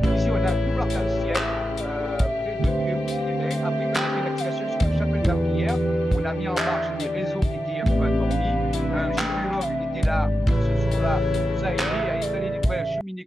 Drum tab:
HH |xxxxxx|xxxxxx|xxxxxx|xxxxxx|
CP |---x--|---x--|---x--|---x--|
BD |o----o|o----o|o-o--o|o----o|

HH |xxxxxx|
CP |---x--|
BD |o----o|